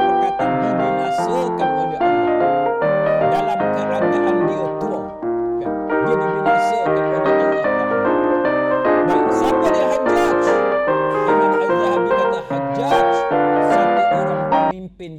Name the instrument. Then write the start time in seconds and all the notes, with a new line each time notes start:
grand piano
Already playing: F3
0.00 B3 G4 G5
0.39 C3 D#4 F5
0.63 D#5
0.77 D#3 C4 G4 F5
1.04 F5
1.18 F2 A3
1.60 D#3 C4 A4 G5
2.00 A#2 D4 F5
2.27 D#5
2.40 D3 C4 G#4 F5
2.66 A#4
2.81 D#2 G3 D5
3.06 D#5
3.20 D#3 A#3 G4 F5
3.59 G#2 D#3 C4 G#4 D#5
3.89 C5
3.96 D#5
4.00 A#2 G#3 A#3 D4 F4 D5
4.40 D#3 G4 D#5
4.80 G3 A#3 D#4
5.22 A#2
5.64 G3 A#3 D#4
5.89 D#4 G4 A#4
6.04 D#3 G4
6.45 G3 A#3 D#4 A#4 F5
6.85 D#3 G4 A#4 D#5
7.12 C#5
7.24 G3 C#4 D#4 G4 A#4 D#5
7.52 D#5
7.64 G#2 C4 D5
7.91 A#4
8.05 A#2 D4 D#4 G#4 C5
8.31 C5
8.44 C3 D#4 D5
8.71 C5
8.85 A#2 D4 G#4 C5 D#5
9.10 D#4 F#4 A4
9.26 A2 C4
9.52 C5
9.66 F#3 C4 D#4 A4 C5 D#5
10.06 A#2 D4 G#4 A#4 D5
10.31 C5
10.46 G3 A#3 C4 G#4 A#4 D5
10.72 D5
10.87 D#3 G4 C5
11.14 G#4
11.28 G3 A#3 D#4 G4 A#4
11.54 A#4
11.68 A#2 C5
11.96 A#4
12.10 G3 A#3 C5
12.24 A#4
12.50 C#3
12.90 F3 A#3 A#4 C#5 G5
13.30 D3 F4 B4 D5 F5
13.56 D#5
13.70 F3 G#3 B3 B4 D5 F5
13.97 F5
14.11 D#2 G3
14.51 D#3 G3 C#4 D#5 G5 A#5